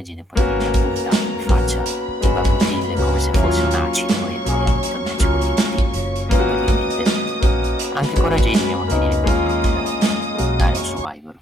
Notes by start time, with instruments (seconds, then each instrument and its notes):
0.35 fingered electric bass G#1, grand piano A#3 B3 C#4 F#4, violin section A#4 A#5, kick, closed hi-hat
0.60 snare
0.74 kick, closed hi-hat
0.96 closed hi-hat
1.11 snare, closed hi-hat
1.47 fingered electric bass A#1, grand piano A#3 B3 C#4 F#4, kick, open hi-hat
1.71 closed hi-hat
1.86 violin section B4 B5, closed hi-hat
2.08 muted fingered electric bass stroke
2.21 fingered electric bass G#1, grand piano G#3 B3 C#4, kick, closed hi-hat
2.25 grand piano F#4
2.44 kick, closed hi-hat
2.60 snare, closed hi-hat
2.81 closed hi-hat
2.95 fingered electric bass C#2, grand piano A#3 B3 C#4 F#4, open hi-hat
3.18 closed hi-hat
3.33 fingered electric bass D#2, grand piano F#3 A#3 C#4 E4, violin section C#5 C#6, kick, closed hi-hat
3.44 grand piano F4
3.57 snare
3.71 closed hi-hat
3.93 closed hi-hat
4.09 snare, closed hi-hat
4.44 fingered electric bass B1, grand piano F#3 A#3 C#4 G#4, closed hi-hat
4.67 kick, closed hi-hat
4.83 closed hi-hat
5.06 snare
5.18 fingered electric bass C#2, grand piano F#3 A#3 C#4 F4, kick, closed hi-hat
5.41 closed hi-hat
5.57 snare, closed hi-hat
5.78 kick
5.94 fingered electric bass F#1, closed hi-hat
6.16 closed hi-hat
6.29 fingered electric bass G#1, grand piano A#3 B3 C#4 F4, violin section D#5 D#6, kick, closed hi-hat
6.39 grand piano F#4
6.68 kick, closed hi-hat
6.90 closed hi-hat
7.05 snare, closed hi-hat
7.27 closed hi-hat
7.40 fingered electric bass A#1, grand piano A#3 B3 C#4 F#4, kick, closed hi-hat
7.64 closed hi-hat
7.79 violin section B4 B5, closed hi-hat
8.02 muted fingered electric bass stroke, snare
8.14 fingered electric bass G#1, grand piano G#3 B3 C#4, kick, closed hi-hat
8.18 grand piano F#4
8.38 kick, closed hi-hat
8.54 snare, closed hi-hat
8.87 fingered electric bass C#2, grand piano A#3 B3 C#4, closed hi-hat
8.92 grand piano D#4
9.12 closed hi-hat
9.24 grand piano G#3 A#3 C#4, violin section D#5 D#6, kick
9.28 fingered electric bass D#2, grand piano F4, closed hi-hat
9.49 closed hi-hat
9.64 kick, closed hi-hat
9.86 closed hi-hat
10.01 snare, closed hi-hat
10.22 closed hi-hat
10.35 grand piano G#3 A#3 C#4 F#4, closed hi-hat
10.40 fingered electric bass B1
10.60 kick, closed hi-hat
10.75 violin section C#5 C#6, closed hi-hat
10.96 muted fingered electric bass stroke, closed hi-hat